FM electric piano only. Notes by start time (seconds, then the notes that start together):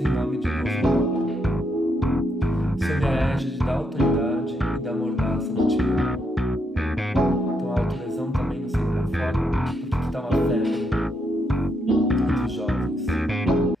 Already playing: A3 B3 C#4 D#4 F#4
0.82 F#3 B3 C#4 E4 G#4
3.98 A3 B3 C#4 E4 G#4
5.56 A3 B3 C#4 D#4 F#4
7.14 F#3 B3 C#4 E4 G#4
10.30 A3 B3 C#4 E4 G#4
11.88 A3 B3 C#4 D#4 F#4
13.46 F#3 B3 C#4 E4 G#4